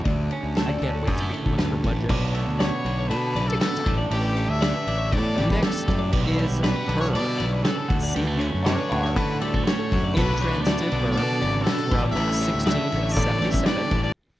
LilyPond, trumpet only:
\new Staff \with { instrumentName = "Trumpet" } { \time 4/4 \key d \major \tempo 4 = 119 r1 | r4 cis''4 b'8. a'16 a'8. r16 | g'8. e''4~ e''16 d''8. b'16 a'8. r16 | r4 b'8. cis''16 d''8. b'16 a'8. r16 |
r4 cis''4 b'8 a'8 cis''8. r16 | b'4 d''4 d''4 a'8. r16 | e''4 e''4 d''8. e''16 d''8. d''16 | }